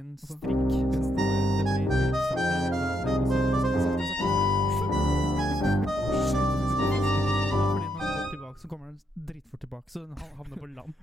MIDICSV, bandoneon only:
0, 0, Header, 1, 2, 480
1, 0, Start_track
1, 0, Key_signature, -3, "minor"
1, 0, Tempo, 469484
1, 460, Time_signature, 4, 2, 24, 8
1, 6215, Tempo, 475059
1, 10887, End_track
2, 0, Start_track
2, 0, Title_t, "Bandoneon"
2, 0, Program_c, 0, 23
2, 1203, Note_on_c, 0, 82, 89
2, 1644, Note_off_c, 0, 82, 0
2, 1694, Note_on_c, 0, 80, 82
2, 1797, Note_off_c, 0, 80, 0
2, 1942, Note_on_c, 0, 79, 88
2, 2149, Note_off_c, 0, 79, 0
2, 2176, Note_on_c, 0, 75, 78
2, 2386, Note_off_c, 0, 75, 0
2, 2418, Note_on_c, 0, 79, 91
2, 2737, Note_off_c, 0, 79, 0
2, 2779, Note_on_c, 0, 77, 83
2, 3095, Note_off_c, 0, 77, 0
2, 3134, Note_on_c, 0, 75, 76
2, 3234, Note_off_c, 0, 75, 0
2, 3374, Note_on_c, 0, 72, 82
2, 3603, Note_off_c, 0, 72, 0
2, 3607, Note_on_c, 0, 74, 76
2, 3705, Note_off_c, 0, 74, 0
2, 3715, Note_on_c, 0, 72, 65
2, 4038, Note_off_c, 0, 72, 0
2, 5026, Note_on_c, 0, 83, 100
2, 5504, Note_on_c, 0, 80, 91
2, 5515, Note_off_c, 0, 83, 0
2, 5723, Note_off_c, 0, 80, 0
2, 5757, Note_on_c, 0, 79, 85
2, 5860, Note_off_c, 0, 79, 0
2, 6001, Note_on_c, 0, 75, 80
2, 6434, Note_off_c, 0, 75, 0
2, 6473, Note_on_c, 0, 74, 80
2, 7875, Note_off_c, 0, 74, 0
2, 8154, Note_on_c, 0, 79, 70
2, 8375, Note_off_c, 0, 79, 0
2, 10887, End_track
0, 0, End_of_file